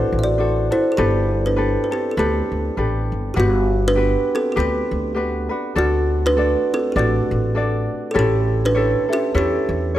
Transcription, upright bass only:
0.12 A1
0.98 G1
2.17 D2
2.52 D2
2.77 A1
3.12 G1
3.37 G1
4.57 D2
4.91 D2
5.76 D2
6.96 A1
7.31 A1
8.16 A1
9.35 E2
9.69 E2

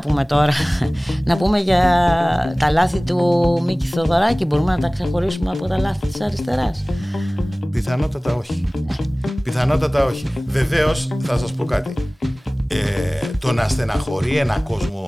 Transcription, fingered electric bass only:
0.10 C2
0.34 C2
0.47 muted fingered electric bass stroke
0.60 F2
0.83 D#2
0.95 C2
1.06 C2
1.70 C2
2.08 C2
2.30 A#1
2.56 C2
2.69 muted fingered electric bass stroke
2.83 C2
2.95 A#1
3.05 C3
4.05 G1
4.29 G1
4.53 C2
4.77 A#1
4.91 G1
5.02 G1
5.65 G1
6.03 G1
6.27 F1
6.51 G1
6.75 G1
6.91 F1
7.00 G2
8.01 C2
8.26 C2
8.38 muted fingered electric bass stroke
8.51 F2
8.74 D#2
8.87 C2
8.99 C2
9.62 C2
10.00 C2
10.23 A#1
10.47 C2
10.72 C2
10.86 A#1
10.97 C3
11.98 G1
12.22 G1
12.35 muted fingered electric bass stroke
12.46 C2
12.71 A#1
12.83 G1
12.95 G1
13.57 G1
13.95 G1
14.19 F1
14.44 G1
14.70 G1
14.82 F1

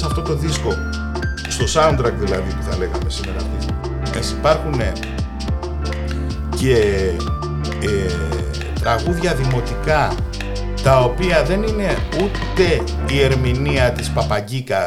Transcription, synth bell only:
0.04 D6
0.11 D6
0.70 F6
1.22 G6
1.37 G6
1.60 A6
7.20 D6
7.27 D6
7.87 F6
8.84 G6

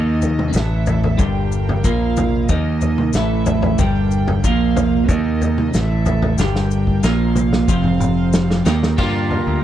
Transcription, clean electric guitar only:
Already playing: D#3 A#3 D#4
0.53 A2 E3 A3
1.18 G2 D3 G3
1.84 A#2 F3 A#3
2.49 D#3 A#3 D#4
3.15 A2 E3 A3
3.80 G2 D3 G3
4.44 A#2 F3 A#3
5.09 D#3 A#3 D#4
5.74 A2 E3 A3
6.39 G2 D3 G3
7.03 A#2 F3 A#3
7.68 F2 C3 F3
8.65 D#3 A#3 D#4
8.96 G2 D3 G3 A#3 D4 G4

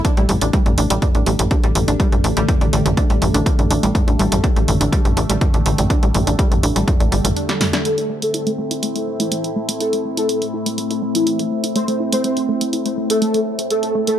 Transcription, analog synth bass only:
0.17 A1
0.29 A1
0.42 A1
0.66 A1
0.78 A1
0.90 A1
1.15 A1
1.27 A1
1.39 A1
1.64 A1
1.75 A1
1.88 A1
2.12 A1
2.24 A1
2.37 A1
2.61 A1
2.73 A1
2.86 A1
3.10 A1
3.22 A1
3.34 A1
3.59 A1
3.71 A1
3.83 A1
4.08 A1
4.20 A1
4.32 A1
4.56 A1
4.68 A1
4.81 A1
5.05 A1
5.17 A1
5.30 A1
5.54 A1
5.66 A1
5.78 A1
6.03 A1
6.15 A1
6.27 A1
6.52 A1
6.63 A1
6.76 A1
7.00 A1
7.12 G1
7.25 A1

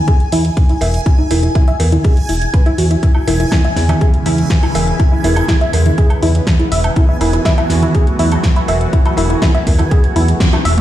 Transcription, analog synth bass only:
0.32 E2
0.81 E1
1.31 E1
1.80 E2
2.29 E1
2.78 E2
3.27 E1
3.77 E2
4.26 E2
4.75 E1
5.24 E1
5.73 E2
6.23 E2
6.72 E1
7.21 E1
7.70 E2
8.19 E2
8.68 E1
9.18 E1
9.67 E2
10.16 E2
10.65 E1

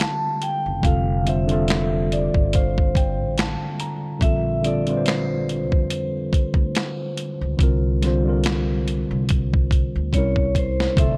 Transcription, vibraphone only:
0.00 A5
0.43 G5
0.84 F5
1.27 E5
2.12 D5
2.54 C5
4.22 E5
4.64 D5
5.06 C5
10.14 C#5
10.58 C5
10.99 E5

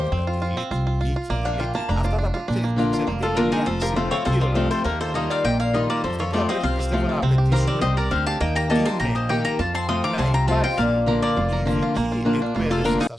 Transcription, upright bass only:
0.12 F2
0.71 C2
1.30 A#1
1.89 F1
2.48 A#1
3.08 F1
3.67 F1
4.26 C2
4.85 D#2
5.44 A#1
6.04 F2
6.63 C2
7.22 C2
7.82 C2
8.11 D2
8.41 D#2
9.00 A#1
9.59 F2
10.18 C2
10.78 A#1
11.37 F1
11.96 A#1
12.55 F1

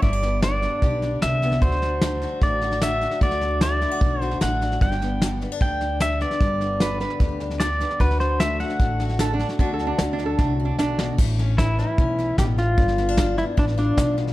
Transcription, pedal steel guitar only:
0.03 D5
0.43 D5
1.23 E5
1.62 C5
2.43 D5
2.83 E5
3.23 D5
3.62 D5
4.22 C5
4.42 F#5
4.82 G5
5.62 G5
6.02 E5
6.22 D5
7.60 D5
8.01 B4
8.20 C5
8.40 E5
8.60 F#5
11.58 E4
11.79 E4
12.39 G4
12.59 F4
13.38 E4
13.59 D4
13.79 D4

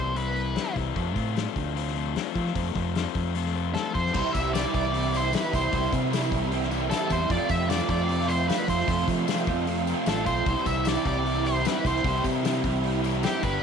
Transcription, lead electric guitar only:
Already playing: C5
0.18 B4
3.74 A4
3.94 C5
4.33 E5
4.54 D5
4.75 D5
5.17 C5
5.35 B4
5.55 C5
6.90 A4
7.12 C5
7.31 D5
7.50 E5
7.70 D5
7.90 D5
8.28 C5
8.48 B4
8.70 C5
10.09 A4
10.26 C5
10.66 E5
10.88 D5
11.07 D5
11.47 C5
11.66 B4
11.87 C5
13.24 G4
13.43 B4

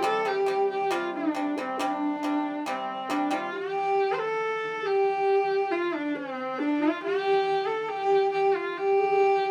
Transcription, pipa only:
0.03 C3 G3
0.25 C3 G3
0.46 C3 G3
0.91 C3 G3
1.35 C3 G3
1.58 C3 G3
1.79 C3 G3
2.23 C3 G3
2.66 C3 G3
3.10 C3 G3
3.31 C3 G3

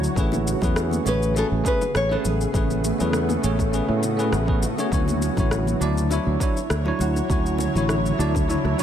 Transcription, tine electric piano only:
Already playing: F#3 D4 E4 C#5
0.16 A3 C#4 G#4 B4
0.61 A3 C#4 G#4 B4
1.05 A3 C#4 G#4 C#5
1.35 A3 C#4 G#4 B4
1.64 A3 C#4 G#4 B4
2.09 A3 C#4 G#4 B4
2.53 A3 C#4 G#4 B4
2.99 A3 C#4 G#4 B4
3.42 A3 C#4 G#4 C#5
3.72 A3 C#4 G#4 B4
4.17 A3 C#4 G#4 B4
4.46 A3 C#4 G#4 B4
4.77 A3 C#4 G#4 C#5
4.91 D3 F#3 E4 C#5
5.37 D3 F#3 E4 C#5
5.80 F#3 D4 E4 D5
6.10 F#3 D4 E4 C#5
6.40 F#3 D4 E4 C#5
6.85 F#3 D4 E4 C#5
7.29 D3 F#3 E4 C#5
7.75 D3 F#3 E4 C#5
8.18 F#3 D4 E4 D5
8.48 F#3 D4 E4 C#5
8.77 F#3 D4 E4

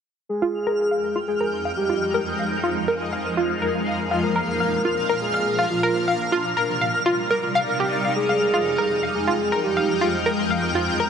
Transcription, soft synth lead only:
0.29 G#4
1.28 G#4
1.77 G4
4.23 A#4
5.21 G#4
5.70 F4
8.16 G#4
9.15 G#4
9.64 G4

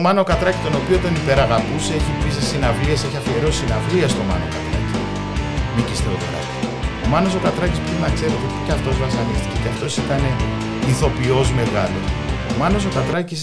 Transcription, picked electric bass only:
0.32 A1
0.73 C2
0.95 D#2
1.36 A1
1.58 G1
2.00 D2
2.21 C2
2.63 G2
2.84 A1
3.05 muted picked electric bass stroke
3.26 D2
3.47 A1
3.68 A1
4.10 C2
4.31 D#2
4.73 A1
4.94 G1
5.36 D2
5.57 C2
5.99 C2
6.83 A1
7.04 A1
7.47 C2
7.67 D#2
8.09 A1
8.30 G1
8.72 D2
8.92 C2
9.35 G2
9.56 A1
9.77 muted picked electric bass stroke
9.99 D2
10.19 A1
10.39 A1
10.82 C2
11.03 D#2
11.45 A1
11.67 G1
12.08 D2
12.29 C2
12.71 C2

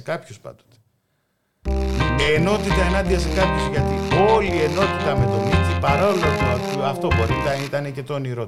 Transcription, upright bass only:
1.65 C2
2.36 D#2
2.71 C2
3.06 C2
3.77 D#2
4.12 C2
4.47 F2
5.18 G#2
5.53 F2
5.88 F2
6.24 F2
6.42 F2
7.10 F2
7.29 C2

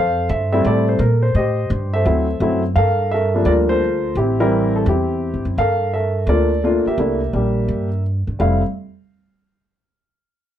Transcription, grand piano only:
Already playing: A4 C5 F5
0.30 E5
0.52 G3 A3 C4 E4 E5
0.66 A4 D5
0.89 C5
1.00 A#4
1.23 C5
1.36 G4 C5 D#5
1.94 A4 C5 E5
2.05 F#3 A3 C4 E4
2.41 F#3 A3 C4 E4
2.76 A4 A#4 F5
3.12 A4 A#4 E5
3.34 F3 G3 A#3 D4
3.46 F4 A#4 D5
3.69 F4 A4 C5
4.17 C4 E4 G4
4.40 E3 G3 C4 E4 G4 A#4
4.76 A4
4.89 C4 E4 G4
5.58 A4 A#4 F5
5.94 A4 A#4 E5
6.28 A3 A#3 D4 F4 A#4 D5
6.64 A3 A#3 D4 F4
6.87 G4 A#4 E5
6.99 A3 A#3 D4 E4
7.33 G3 A#3 D4 G4
8.39 G3 A3 C4 E4 F5

